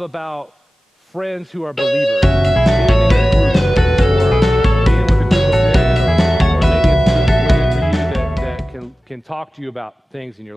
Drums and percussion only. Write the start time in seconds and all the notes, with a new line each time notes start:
2.22 kick, closed hi-hat
2.44 closed hi-hat
2.66 snare, closed hi-hat
2.88 kick, closed hi-hat
3.10 kick, closed hi-hat
3.32 kick, closed hi-hat
3.54 snare, closed hi-hat
3.76 kick, closed hi-hat
3.98 kick, closed hi-hat
4.20 closed hi-hat
4.42 snare, closed hi-hat
4.64 kick, closed hi-hat
4.86 kick, closed hi-hat
5.09 kick, closed hi-hat
5.31 snare, closed hi-hat
5.52 closed hi-hat
5.74 kick, closed hi-hat
5.96 closed hi-hat
6.18 snare, closed hi-hat
6.40 kick, snare, closed hi-hat
6.62 kick, closed hi-hat
6.84 kick, closed hi-hat
7.06 snare, closed hi-hat
7.28 kick, closed hi-hat
7.50 kick, closed hi-hat
7.71 closed hi-hat
7.93 snare, closed hi-hat
8.15 kick, closed hi-hat
8.37 kick, closed hi-hat
8.59 kick, closed hi-hat
8.81 snare, closed hi-hat
9.02 open hi-hat